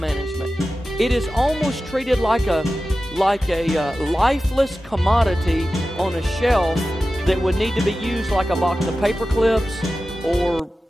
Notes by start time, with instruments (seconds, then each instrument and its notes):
Already playing: analog synth bass C2
0.08 lead electric guitar G4, kick, closed hi-hat
0.34 analog synth bass E2, closed hi-hat
0.46 closed hi-hat
0.59 analog synth bass C2, snare
0.85 analog synth bass F1, lead electric guitar G4, closed hi-hat
0.98 closed hi-hat
1.11 analog synth bass G1, kick, closed hi-hat
1.24 lead electric guitar A4, closed hi-hat
1.37 kick, closed hi-hat
1.48 analog synth bass B1, lead electric guitar B4, closed hi-hat
1.61 lead electric guitar A4, snare
1.87 analog synth bass A1, closed hi-hat
2.00 closed hi-hat
2.13 lead electric guitar G4, kick, closed hi-hat
2.39 analog synth bass G1, kick, closed hi-hat
2.51 closed hi-hat
2.64 snare
2.90 analog synth bass A1, lead electric guitar B4, kick, closed hi-hat
3.03 closed hi-hat
3.16 analog synth bass A1, lead electric guitar A4, closed hi-hat
3.29 closed hi-hat
3.42 lead electric guitar C5, kick, closed hi-hat
3.54 analog synth bass G1, closed hi-hat
3.67 lead electric guitar A4, snare
3.92 analog synth bass C2, closed hi-hat
4.06 lead electric guitar B4, closed hi-hat
4.19 lead electric guitar C5, kick, closed hi-hat
4.44 analog synth bass A1, kick, closed hi-hat
4.57 closed hi-hat
4.70 analog synth bass A1, snare
4.96 analog synth bass C2, lead electric guitar B4, mid tom
5.09 floor tom
5.21 analog synth bass D2, upright piano D3 A3 D4 F4 A4, tonewheel organ D3 D4 F4 A4, lead electric guitar A4, kick, closed hi-hat
5.35 closed hi-hat
5.47 upright piano A3 D4 F4 G4, lead electric guitar A4, kick, snare, closed hi-hat
5.60 analog synth bass F2, closed hi-hat
5.72 upright piano A3 D4 F4 A4, lead electric guitar B4, snare
5.98 analog synth bass E2, upright piano A3 D4 F4 B4, lead electric guitar C5, closed hi-hat
6.12 closed hi-hat
6.23 upright piano A3 D4 F4 A4, lead electric guitar D5, kick, closed hi-hat
6.48 analog synth bass D2, upright piano A3 D4 F4 A4, kick, closed hi-hat
6.63 closed hi-hat
6.74 upright piano A3 D4 F4 G4, lead electric guitar B4, snare
7.00 analog synth bass D2, upright piano A3 D4 F4 A4, lead electric guitar A4, kick, closed hi-hat
7.14 closed hi-hat
7.19 lead electric guitar D5
7.25 analog synth bass E2, upright piano E3 G3 C4 E4 G4, tonewheel organ C4 E4 G4, lead electric guitar C5, kick, closed hi-hat
7.52 upright piano G3 C4 E4 A4, kick, closed hi-hat
7.57 lead electric guitar C5
7.65 analog synth bass D2, lead electric guitar B4, closed hi-hat
7.78 upright piano G3 C4 E4 G4, snare
7.91 closed hi-hat
8.03 analog synth bass C2, upright piano G3 C4 E4 G4, lead electric guitar A4, closed hi-hat
8.16 closed hi-hat
8.28 upright piano G3 C4 E4 G4, lead electric guitar G4, kick, closed hi-hat
8.42 closed hi-hat
8.54 analog synth bass E2, upright piano G3 C4 E4 A4, closed hi-hat
8.67 closed hi-hat
8.79 analog synth bass C2, upright piano G3 C4 E4 G4, snare
8.93 closed hi-hat
9.05 analog synth bass F1, upright piano G3 C4 E4 G4, lead electric guitar G4, closed hi-hat
9.18 closed hi-hat
9.30 analog synth bass G1, upright piano G2 G3 B3 D4 G4, tonewheel organ B3 D4, kick, closed hi-hat
9.57 upright piano G3 B3 D4 G4, lead electric guitar A4, kick, closed hi-hat
9.69 analog synth bass B1, closed hi-hat
9.82 upright piano G3 B3 D4 G4, lead electric guitar B4, snare
9.95 closed hi-hat
10.08 analog synth bass A1, upright piano G3 B3 D4 G4, closed hi-hat
10.21 closed hi-hat
10.33 upright piano G3 B3 D4 G4, lead electric guitar B4, kick, closed hi-hat